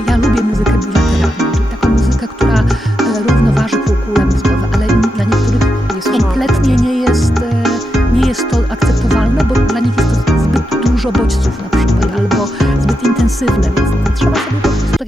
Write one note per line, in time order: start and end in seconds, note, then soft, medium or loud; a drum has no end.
0.08 0.19 F1 medium
0.08 kick loud
0.08 cross-stick medium
0.08 shaker soft
0.23 0.34 G#1 medium
0.23 0.42 C4 medium
0.23 0.43 D#4 medium
0.23 0.43 F4 medium
0.23 0.43 G#4 medium
0.23 shaker medium
0.37 cross-stick medium
0.37 shaker medium
0.52 0.63 F1 medium
0.66 0.78 A#1 medium
0.66 0.86 C4 medium
0.66 0.86 D#4 medium
0.66 0.86 F4 medium
0.66 0.87 G#4 medium
0.66 cross-stick medium
0.66 shaker medium
0.82 shaker medium
0.95 1.29 D#2 loud
0.95 1.36 A#3 loud
0.95 1.36 C#4 medium
0.95 1.36 D#4 medium
0.95 1.36 G4 loud
0.95 kick loud
0.95 crash loud
0.95 shaker medium
1.24 cross-stick medium
1.24 shaker medium
1.39 1.59 A#3 medium
1.39 1.59 C#4 medium
1.39 1.59 D#4 medium
1.39 1.59 G4 medium
1.39 shaker medium
1.54 kick medium
1.54 shaker medium
1.82 2.16 C2 loud
1.82 2.03 A#3 medium
1.82 2.03 C#4 medium
1.82 2.03 D#4 medium
1.82 2.03 G4 medium
1.82 kick loud
1.82 cross-stick loud
1.82 shaker medium
1.98 shaker medium
2.12 shaker medium
2.41 2.74 A#1 medium
2.41 2.61 A#3 medium
2.41 2.61 C#4 medium
2.41 2.61 D#4 medium
2.41 2.61 G4 medium
2.41 cross-stick medium
2.41 shaker medium
2.56 mid tom loud
2.56 shaker medium
2.70 cross-stick medium
2.70 shaker medium
2.85 mid tom loud
2.99 3.26 A#3 medium
2.99 3.26 C#4 medium
2.99 3.26 D#4 medium
2.99 3.26 G4 medium
2.99 cross-stick loud
2.99 open hi-hat medium
2.99 shaker medium
3.15 shaker medium
3.28 3.62 C#2 loud
3.28 3.48 C4 medium
3.28 3.48 C#4 medium
3.28 3.49 F4 medium
3.28 3.49 G#4 loud
3.28 kick loud
3.28 shaker medium
3.57 cross-stick medium
3.57 shaker medium
3.72 4.12 C4 medium
3.72 4.12 C#4 medium
3.72 4.12 F4 medium
3.72 4.13 G#4 medium
3.72 shaker medium
3.86 kick medium
3.86 shaker medium
4.15 4.38 C2 medium
4.15 4.42 C4 medium
4.15 4.43 C#4 medium
4.15 4.43 F4 medium
4.15 4.43 G#4 medium
4.15 kick loud
4.15 cross-stick loud
4.15 shaker medium
4.31 shaker medium
4.45 4.78 G#1 medium
4.45 4.65 C4 loud
4.45 4.65 C#4 medium
4.45 4.65 F4 medium
4.45 4.65 G#4 loud
4.45 kick medium
4.45 shaker medium
4.74 kick loud
4.74 cross-stick loud
4.74 shaker medium
4.89 5.00 A#1 loud
4.89 5.08 C4 medium
4.89 5.08 C#4 medium
4.89 5.09 F4 medium
4.89 5.09 G#4 medium
4.89 mid tom medium
4.89 shaker medium
5.03 cross-stick medium
5.03 shaker medium
5.18 mid tom loud
5.32 5.87 G#1 medium
5.32 5.52 C4 medium
5.32 5.52 D#4 medium
5.32 5.52 F4 medium
5.32 5.52 G#4 medium
5.32 cross-stick loud
5.32 open hi-hat medium
5.32 shaker medium
5.48 shaker medium
5.61 6.02 C4 medium
5.61 6.02 D#4 medium
5.61 6.02 F4 medium
5.61 6.02 G#4 loud
5.61 kick loud
5.61 shaker medium
5.90 cross-stick loud
5.90 shaker medium
6.05 6.25 C4 medium
6.05 6.25 D#4 medium
6.05 6.25 F4 medium
6.05 6.25 G#4 medium
6.05 shaker medium
6.19 kick medium
6.19 shaker medium
6.48 6.82 G#1 medium
6.48 6.69 C4 medium
6.48 6.69 D#4 medium
6.48 6.69 F4 medium
6.48 6.69 G#4 medium
6.48 kick loud
6.48 cross-stick loud
6.48 shaker medium
6.64 shaker medium
6.78 shaker medium
7.07 7.40 D#2 loud
7.07 7.27 C4 medium
7.07 7.27 D#4 medium
7.07 7.27 F4 medium
7.07 7.27 G#4 medium
7.07 cross-stick medium
7.07 shaker medium
7.22 mid tom loud
7.22 shaker medium
7.36 cross-stick medium
7.36 shaker medium
7.51 mid tom loud
7.65 7.92 C4 medium
7.65 7.92 D#4 medium
7.65 7.92 F4 medium
7.65 7.92 G#4 medium
7.65 cross-stick loud
7.65 open hi-hat medium
7.65 shaker medium
7.81 shaker medium
7.94 8.28 F1 loud
7.94 8.14 C4 medium
7.94 8.14 D#4 medium
7.94 8.15 F4 medium
7.94 8.15 G#4 loud
7.94 kick loud
7.94 shaker medium
8.23 cross-stick medium
8.23 shaker medium
8.38 8.78 C4 medium
8.38 8.78 D#4 medium
8.38 8.78 F4 medium
8.38 8.79 G#4 medium
8.38 shaker medium
8.52 kick medium
8.52 shaker medium
8.81 9.12 A#1 loud
8.81 9.09 C4 medium
8.81 9.09 D#4 medium
8.81 9.09 F4 medium
8.81 9.09 G#4 medium
8.81 kick loud
8.81 cross-stick loud
8.81 open hi-hat medium
8.81 shaker medium
8.97 shaker medium
9.11 9.44 G#1 loud
9.11 9.31 C4 loud
9.11 9.31 D#4 medium
9.11 9.31 F4 medium
9.11 9.31 G#4 loud
9.11 kick loud
9.11 shaker medium
9.26 mid tom medium
9.40 kick loud
9.40 cross-stick loud
9.40 shaker medium
9.55 9.66 F1 loud
9.55 9.74 C4 medium
9.55 9.74 D#4 medium
9.55 9.75 F4 medium
9.55 9.75 G#4 medium
9.55 mid tom medium
9.55 shaker medium
9.69 cross-stick medium
9.69 shaker medium
9.84 mid tom loud
9.98 10.20 A#1 medium
9.98 10.18 C4 medium
9.98 10.18 D#4 medium
9.98 10.18 F4 medium
9.98 10.19 G#4 medium
9.98 cross-stick loud
9.98 open hi-hat medium
9.98 shaker medium
10.14 shaker medium
10.27 10.61 D#2 loud
10.27 10.68 A#3 medium
10.27 10.68 C#4 medium
10.27 10.68 D#4 medium
10.27 10.68 G4 loud
10.27 kick loud
10.27 low conga medium
10.27 shaker medium
10.43 high bongo soft
10.56 cross-stick medium
10.56 shaker medium
10.71 10.91 A#3 medium
10.71 10.91 C#4 medium
10.71 10.91 D#4 medium
10.71 10.91 G4 medium
10.71 low bongo medium
10.71 shaker medium
10.86 kick medium
10.86 high bongo medium
10.86 shaker medium
11.15 11.48 C2 loud
11.15 11.35 A#3 medium
11.15 11.35 C#4 medium
11.15 11.35 D#4 medium
11.15 11.35 G4 medium
11.15 kick loud
11.15 cross-stick loud
11.15 shaker medium
11.30 shaker medium
11.44 low conga medium
11.44 shaker medium
11.59 high bongo medium
11.73 12.06 A#1 loud
11.73 11.93 A#3 medium
11.73 11.93 C#4 medium
11.73 11.93 D#4 medium
11.73 11.93 G4 medium
11.73 cross-stick medium
11.73 shaker medium
11.88 mid tom medium
11.88 low bongo medium
11.88 shaker medium
12.02 cross-stick medium
12.02 high bongo medium
12.02 shaker medium
12.17 mid tom loud
12.31 12.58 A#3 medium
12.31 12.58 C#4 medium
12.31 12.58 D#4 medium
12.31 12.58 G4 medium
12.31 cross-stick loud
12.31 open hi-hat medium
12.31 low bongo medium
12.31 low conga medium
12.31 shaker medium
12.47 shaker medium
12.60 12.94 C#2 loud
12.60 12.80 C4 medium
12.60 12.80 C#4 medium
12.60 12.81 F4 medium
12.60 12.81 G#4 loud
12.60 kick loud
12.60 low conga medium
12.60 shaker medium
12.76 high bongo soft
12.89 cross-stick medium
12.89 shaker medium
13.04 13.44 C4 medium
13.04 13.44 C#4 medium
13.04 13.45 F4 medium
13.04 13.45 G#4 medium
13.04 low bongo medium
13.04 shaker medium
13.19 kick medium
13.19 high bongo medium
13.19 shaker medium
13.47 13.70 C2 medium
13.47 13.74 C4 medium
13.47 13.75 C#4 medium
13.47 13.75 F4 medium
13.47 13.75 G#4 medium
13.47 kick loud
13.47 cross-stick loud
13.47 shaker medium
13.63 shaker medium
13.77 14.10 G#1 medium
13.77 13.97 C4 loud
13.77 13.97 C#4 medium
13.77 13.97 F4 medium
13.77 13.97 G#4 loud
13.77 kick loud
13.77 low conga medium
13.77 shaker medium
13.92 high bongo medium
14.06 kick loud
14.06 cross-stick medium
14.06 shaker medium
14.21 14.32 A#1 loud
14.21 14.40 C4 medium
14.21 14.41 C#4 medium
14.21 14.41 F4 medium
14.21 14.41 G#4 medium
14.21 mid tom medium
14.21 low bongo medium
14.21 shaker medium
14.35 cross-stick medium
14.35 clap medium
14.35 high bongo medium
14.35 shaker medium
14.50 mid tom loud
14.64 14.97 G#1 medium
14.64 14.84 C4 medium
14.64 14.84 D#4 medium
14.64 14.84 F4 medium
14.64 14.85 G#4 medium
14.64 cross-stick loud
14.64 open hi-hat medium
14.64 low bongo medium
14.64 low conga medium
14.64 shaker medium
14.80 shaker medium
14.93 14.97 C4 loud
14.93 14.97 D#4 medium
14.93 14.97 F4 medium
14.93 kick loud
14.93 shaker medium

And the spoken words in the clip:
ja lubię muzykę bilateralną, czyli taką muzykę, która y, równoważy półkule mózgowe, ale dla niektórych Nie kompletnie nie jest, e, nie jest to akceptowalne, bo dla nich jest to zbyt dużo bodźców na przykład, Mhm. albo zbyt intensywne, więc trzeba sobie po prostu, tak